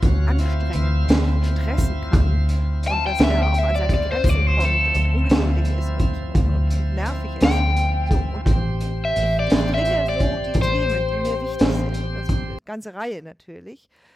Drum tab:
HH |xxxxxxxxxxxx|xxxxxxxxxxxx|xxxxxxxxxxxx|
SD |---o-----o--|---o-----o--|---o-----o--|
BD |o----oo----o|o----oo----o|o----oo----o|